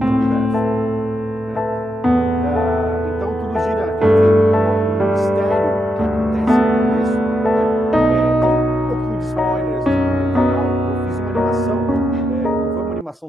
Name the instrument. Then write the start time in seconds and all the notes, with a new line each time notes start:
grand piano
0.01 A2 C4
0.53 A4 B4 E5 A5
1.55 A4 B4 E5 A5
2.04 E2 B3
2.55 A4 B4 E5 A5
3.54 A4 B4 E5 A5
4.01 G2 A3
4.53 A4 B4 E5 A5
5.00 G3
5.50 A4 B4 E5 A5
5.99 D2
6.47 B3 A4 B4 E5 A5
7.44 A4 B4 E5 A5
7.93 B1 D#4
8.42 F#4 C#5 D#5 A#5
9.36 F#4 C#5 D#5 A#5
9.86 F#2 C#4
10.35 B3 F#4 C#5 D#5 A#5
11.35 A#3 F#4 C#5 D#5 A#5
11.89 D#2 C#4
12.44 G#4 A#4 D#5 A#5